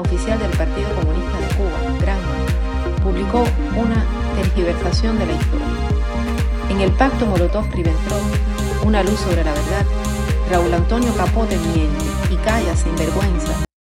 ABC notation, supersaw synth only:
X:1
M:4/4
L:1/16
Q:1/4=123
K:Cm
V:1 name="Supersaw synth"
[CBe]8- [CBe]3 [CBf]4- [CBf] | [CBe]8- [CBe]3 [CBf]4- [CBf] | [B,Ad]8- [B,Ad]3 [B,Af]4- [B,Af] | [B,Ad]8- [B,Ad]3 z4 z |
[A,Gc]8- [A,Gc]3 [A,Ge]4- [A,Ge] | [A,Gc]8- [A,Gc]3 [A,Ge]4- [A,Ge] | [G,Ed]8- [G,Ed]3 [G,Ee]4- [G,Ee] |]